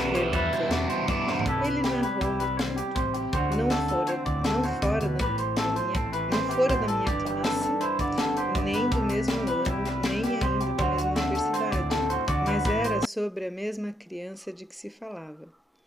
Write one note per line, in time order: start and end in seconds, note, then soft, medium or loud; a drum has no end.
0.00 0.33 B1 medium
0.00 0.31 E3 medium
0.00 1.06 E3 medium
0.00 0.15 G3 medium
0.00 1.45 G3 medium
0.00 0.14 B3 medium
0.00 0.14 D4 medium
0.00 0.13 E4 medium
0.00 0.70 F#4 medium
0.00 0.15 B4 medium
0.14 0.32 G3 medium
0.14 0.33 B3 medium
0.14 1.43 D4 medium
0.14 0.34 E4 medium
0.14 0.33 C5 medium
0.14 closed hi-hat medium
0.33 0.48 E2 medium
0.33 0.70 E3 medium
0.33 0.70 G3 medium
0.33 0.71 B3 loud
0.33 0.72 E4 loud
0.33 1.43 A4 medium
0.33 0.53 B4 medium
0.33 kick medium
0.33 closed hi-hat medium
0.52 1.43 B2 medium
0.52 0.71 C5 medium
0.52 closed hi-hat medium
0.70 0.85 E2 medium
0.70 1.05 E3 medium
0.70 0.89 G3 medium
0.70 0.88 B3 medium
0.70 0.87 E4 medium
0.70 1.44 F#4 medium
0.70 0.89 D5 medium
0.70 snare loud
0.70 closed hi-hat medium
0.89 1.06 G3 soft
0.89 1.07 B3 medium
0.89 1.07 E4 medium
0.89 1.08 C5 medium
0.89 closed hi-hat medium
1.07 1.38 G2 medium
1.07 1.44 E3 medium
1.07 1.26 E3 medium
1.07 1.44 G3 medium
1.07 1.44 B3 medium
1.07 1.45 E4 loud
1.07 1.28 D5 medium
1.07 kick loud
1.07 snare soft
1.07 closed hi-hat medium
1.27 1.46 D3 medium
1.27 1.46 C5 medium
1.27 snare medium
1.39 floor tom medium
1.46 2.05 C2 medium
1.46 2.95 C3 medium
1.46 1.82 G3 medium
1.46 2.20 E4 medium
1.46 2.77 G4 medium
1.46 1.65 A4 medium
1.46 3.32 B4 medium
1.46 kick medium
1.46 closed hi-hat medium
1.64 1.83 B4 medium
1.64 closed hi-hat medium
1.83 2.38 G3 medium
1.83 2.02 G4 medium
1.83 snare loud
1.83 closed hi-hat medium
2.02 2.21 B4 medium
2.02 closed hi-hat medium
2.21 2.80 C2 medium
2.21 3.31 E4 medium
2.21 2.39 G4 medium
2.21 kick medium
2.21 closed hi-hat medium
2.39 3.31 G3 medium
2.39 2.57 B4 medium
2.39 closed hi-hat medium
2.57 2.76 C5 medium
2.57 snare loud
2.57 closed hi-hat medium
2.76 2.95 G4 medium
2.76 2.96 G4 soft
2.76 closed hi-hat medium
2.95 3.25 A1 medium
2.95 3.31 C3 medium
2.95 3.31 G4 medium
2.95 3.14 C5 medium
2.95 kick medium
2.95 closed hi-hat medium
3.14 3.33 G4 medium
3.14 closed hi-hat medium
3.33 3.92 D2 medium
3.33 5.21 D3 medium
3.33 4.64 F#4 medium
3.33 3.52 C5 medium
3.33 kick loud
3.33 closed hi-hat medium
3.51 3.70 F#4 medium
3.51 closed hi-hat medium
3.70 5.24 A3 medium
3.70 3.87 A4 medium
3.70 snare loud
3.70 closed hi-hat medium
3.88 4.08 A4 medium
3.88 closed hi-hat medium
4.07 5.95 C4 medium
4.07 4.25 C5 medium
4.07 closed hi-hat medium
4.26 4.70 D2 medium
4.26 4.82 A2 medium
4.26 4.44 D5 medium
4.26 kick medium
4.26 closed hi-hat soft
4.44 4.64 A4 medium
4.44 snare loud
4.44 closed hi-hat medium
4.64 5.18 F#4 medium
4.64 4.82 C5 medium
4.64 closed hi-hat medium
4.82 4.97 D2 medium
4.82 5.01 C3 medium
4.82 5.02 D5 medium
4.82 kick loud
4.82 closed hi-hat medium
5.01 5.16 D2 medium
5.01 5.20 B2 medium
5.01 5.20 B4 medium
5.01 closed hi-hat medium
5.19 5.78 A1 medium
5.19 6.70 A2 medium
5.19 6.52 G4 medium
5.19 5.38 B4 medium
5.19 kick loud
5.19 closed hi-hat medium
5.38 5.57 C5 medium
5.38 closed hi-hat medium
5.57 7.05 A3 medium
5.57 5.75 A4 medium
5.57 snare loud
5.57 closed hi-hat medium
5.76 5.94 C5 medium
5.76 closed hi-hat medium
5.94 6.53 A1 medium
5.94 7.07 C4 medium
5.94 6.12 A4 medium
5.94 kick medium
5.94 closed hi-hat medium
6.13 8.00 E3 medium
6.13 6.31 B4 medium
6.13 closed hi-hat medium
6.32 6.50 C5 medium
6.32 snare loud
6.32 closed hi-hat medium
6.49 6.68 G4 medium
6.49 7.07 G4 soft
6.49 closed hi-hat medium
6.68 6.99 A1 medium
6.68 6.88 B2 medium
6.68 6.87 C5 medium
6.68 kick loud
6.68 closed hi-hat medium
6.88 7.06 A2 medium
6.88 7.06 A4 medium
6.88 closed hi-hat medium
7.06 7.65 G1 medium
7.06 8.53 G2 medium
7.06 8.36 G4 medium
7.06 7.25 D5 medium
7.06 kick medium
7.06 closed hi-hat medium
7.25 7.43 G4 medium
7.25 closed hi-hat medium
7.43 9.28 G3 medium
7.43 7.60 A4 medium
7.43 snare loud
7.43 closed hi-hat medium
7.62 7.81 A4 medium
7.62 closed hi-hat medium
7.81 8.90 E4 medium
7.81 7.99 C5 medium
7.81 closed hi-hat medium
7.99 8.43 G1 medium
7.99 8.93 D3 medium
7.99 8.19 D5 medium
7.99 kick medium
7.99 closed hi-hat medium
8.18 8.37 A4 medium
8.18 snare loud
8.18 closed hi-hat medium
8.37 8.54 G4 medium
8.37 8.55 C5 medium
8.37 closed hi-hat medium
8.54 8.70 G1 medium
8.54 8.90 G2 medium
8.54 8.90 G4 medium
8.54 8.74 D5 medium
8.54 kick loud
8.54 closed hi-hat medium
8.72 8.88 G1 medium
8.72 8.92 B4 medium
8.72 snare soft
8.72 closed hi-hat medium
8.90 9.51 C2 medium
8.90 10.40 C3 medium
8.90 10.22 G4 medium
8.90 9.10 A4 medium
8.90 kick loud
8.90 closed hi-hat medium
9.10 9.29 B4 medium
9.10 closed hi-hat medium
9.28 9.84 G3 medium
9.28 9.48 G4 medium
9.28 snare loud
9.28 closed hi-hat medium
9.47 9.67 B4 medium
9.47 closed hi-hat medium
9.65 10.25 C2 medium
9.65 10.77 E4 medium
9.65 9.86 G4 medium
9.65 kick loud
9.65 closed hi-hat medium
9.85 10.76 G3 medium
9.85 10.05 B4 medium
9.85 snare soft
9.85 closed hi-hat medium
10.03 10.23 C5 medium
10.03 snare loud
10.03 closed hi-hat medium
10.23 10.42 G4 medium
10.23 snare soft
10.23 closed hi-hat medium
10.41 10.71 C2 medium
10.41 10.77 C3 medium
10.41 10.77 G4 medium
10.41 10.60 C5 medium
10.41 kick loud
10.41 closed hi-hat medium
10.60 10.79 G4 medium
10.60 closed hi-hat medium
10.78 11.37 D2 loud
10.78 12.26 D3 medium
10.78 12.09 F#4 medium
10.78 10.97 C5 medium
10.78 kick loud
10.78 closed hi-hat medium
10.97 11.15 F#4 medium
10.97 closed hi-hat medium
11.15 12.69 A3 medium
11.15 11.33 A4 medium
11.15 snare loud
11.15 closed hi-hat medium
11.34 11.53 A4 medium
11.34 closed hi-hat medium
11.53 13.05 C4 medium
11.53 11.71 C5 medium
11.53 closed hi-hat medium
11.71 12.16 D2 medium
11.71 12.28 A2 medium
11.71 11.90 D5 medium
11.71 kick medium
11.71 closed hi-hat medium
11.90 12.09 A4 medium
11.90 snare loud
11.90 closed hi-hat medium
12.10 12.26 F#4 medium
12.10 12.28 C5 medium
12.10 closed hi-hat medium
12.27 12.42 D2 medium
12.27 12.64 D3 medium
12.27 12.62 F#4 medium
12.27 12.46 D5 medium
12.27 kick loud
12.27 closed hi-hat medium
12.46 12.61 D2 medium
12.46 12.64 B4 medium
12.46 closed hi-hat medium
12.65 13.05 A1 medium
12.65 13.05 A2 medium
12.65 13.05 G4 medium
12.65 12.83 B4 medium
12.65 kick loud
12.65 closed hi-hat medium
12.84 13.02 C5 medium
12.84 closed hi-hat medium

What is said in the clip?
Perguntei-lhe. Ele narrou-me tudo. Não fora, não fora da, da minha, não fora da minha classe, nem do mesmo ano, nem ainda da mesma universidade mas era sobre a mesma criança de que se falava.